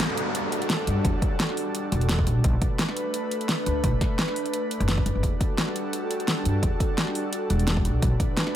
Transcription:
Already playing: analog synth pad G3 D4 F#4 A4, downlifter
0.00 snare, closed hi-hat
0.09 snare
0.17 closed hi-hat
0.35 closed hi-hat
0.52 closed hi-hat
0.62 closed hi-hat
0.70 snare, closed hi-hat
0.87 upright bass G2, closed hi-hat
1.05 upright bass E2, kick, closed hi-hat
1.22 kick, closed hi-hat
1.40 snare, closed hi-hat
1.49 snare
1.57 open hi-hat
1.75 closed hi-hat
1.92 upright bass E1, closed hi-hat
2.01 closed hi-hat
2.09 snare, closed hi-hat
2.19 kick
2.27 upright bass B1, closed hi-hat
2.44 upright bass B1, analog synth pad A3 D4 B4, kick, closed hi-hat
2.62 kick, closed hi-hat
2.79 snare, closed hi-hat
2.89 snare
2.97 closed hi-hat
3.14 closed hi-hat
3.31 closed hi-hat
3.41 closed hi-hat
3.49 snare, closed hi-hat
3.66 upright bass D2, closed hi-hat
3.84 upright bass B1, kick, closed hi-hat
4.01 kick, snare, closed hi-hat
4.19 snare, closed hi-hat
4.28 snare
4.36 open hi-hat
4.46 closed hi-hat
4.54 closed hi-hat
4.71 closed hi-hat
4.80 upright bass F#1, closed hi-hat
4.88 snare, closed hi-hat
4.98 kick
5.06 upright bass F#1, closed hi-hat
5.15 upright bass F#1
5.23 upright bass E2, analog synth pad G3 F#4 A4, kick, closed hi-hat
5.41 kick, closed hi-hat
5.58 snare, closed hi-hat
5.68 snare
5.76 closed hi-hat
5.93 closed hi-hat
6.11 closed hi-hat
6.20 closed hi-hat
6.28 snare, closed hi-hat
6.45 upright bass G2, closed hi-hat
6.63 upright bass E2, kick, closed hi-hat
6.80 kick, closed hi-hat
6.98 snare, closed hi-hat
7.07 snare
7.15 open hi-hat
7.33 closed hi-hat
7.50 upright bass E1, closed hi-hat
7.59 closed hi-hat
7.67 snare, closed hi-hat
7.77 kick
7.85 upright bass B1, closed hi-hat
8.02 upright bass B1, analog synth pad A3 B4, kick, closed hi-hat
8.20 kick, closed hi-hat
8.37 snare, closed hi-hat
8.47 snare

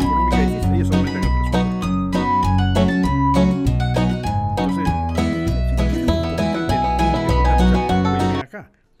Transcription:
0.00 upright bass B1, steel-string acoustic guitar B2, mandolin B5
0.31 steel-string acoustic guitar F#3 B3 D#4 F#4, five-string banjo B3 D#4 F#4, mandolin F#5
0.48 steel-string acoustic guitar D#4 F#4
0.61 upright bass F#1, steel-string acoustic guitar F#2
0.92 steel-string acoustic guitar F#3 B3 D#4 F#4, five-string banjo B3 D#4 F#4
1.07 mandolin B5
1.22 upright bass B1, steel-string acoustic guitar B2, mandolin B5
1.46 mandolin B5
1.52 steel-string acoustic guitar F#3 B3 D#4 F#4, five-string banjo B3 D#4 F#4, mandolin C#6
1.82 upright bass F#1, steel-string acoustic guitar F#2, mandolin D#6
2.13 steel-string acoustic guitar F#3 B3 D#4 F#4, five-string banjo B3 D#4 F#4, mandolin B5
2.43 upright bass F#1, steel-string acoustic guitar F#2, mandolin G#5
2.58 mandolin F#5
2.75 steel-string acoustic guitar F#3 A3 C#4 F#4, five-string banjo A3 C#4 F#4
2.88 steel-string acoustic guitar C#4 F#4, mandolin A5
3.03 upright bass C#2, steel-string acoustic guitar C#3, mandolin B5
3.34 steel-string acoustic guitar F#3 A3 C#4 F#4, five-string banjo A3 C#4 F#4, mandolin C#6
3.51 steel-string acoustic guitar C#4 F#4
3.65 upright bass B1, steel-string acoustic guitar B2
3.80 mandolin F#5
3.94 steel-string acoustic guitar F#3 B3 D#4 F#4, five-string banjo B3 D#4 F#4, mandolin G#5
4.09 steel-string acoustic guitar D#4 F#4, mandolin F#5
4.23 upright bass F#1, steel-string acoustic guitar G#2, mandolin G#5
4.57 steel-string acoustic guitar F#2, five-string banjo B3 D#4 F#4
4.69 mandolin B5
4.85 upright bass E2, steel-string acoustic guitar E2, mandolin G#5
5.09 mandolin D#5
5.15 steel-string acoustic guitar E3 G#3 B3 E4, five-string banjo B3 E4, mandolin E5
5.33 steel-string acoustic guitar B3 E4
5.46 upright bass B1, steel-string acoustic guitar B2, mandolin E5
5.77 steel-string acoustic guitar E3 G#3 B3 E4, five-string banjo B3 E4
5.93 steel-string acoustic guitar B3 E4
6.07 upright bass E2, steel-string acoustic guitar E2, five-string banjo E4
6.23 five-string banjo B3, mandolin E5
6.38 steel-string acoustic guitar E3 G#3 B3 E4, five-string banjo E4, mandolin G#5
6.53 steel-string acoustic guitar B3 E4, five-string banjo E4, mandolin F#5
6.68 upright bass B1, steel-string acoustic guitar B2, five-string banjo E4, mandolin G#5
6.84 five-string banjo B3
6.99 steel-string acoustic guitar E3 G#3 B3 E4, five-string banjo E4, mandolin G#5
7.14 five-string banjo E4, mandolin B5
7.29 upright bass B1, steel-string acoustic guitar B2, five-string banjo B3, mandolin B5
7.44 five-string banjo D#4, mandolin G#5
7.58 steel-string acoustic guitar F#3 B3 D#4 F#4, five-string banjo F#4, mandolin F#5
7.74 five-string banjo B3, steel-string acoustic guitar D#4 F#4, mandolin G#5
7.89 upright bass F#1, steel-string acoustic guitar F#2, five-string banjo F#4, mandolin F#5
8.05 five-string banjo A4
8.19 steel-string acoustic guitar F#3 B3 D#4 F#4, five-string banjo D#4
8.35 five-string banjo F#4

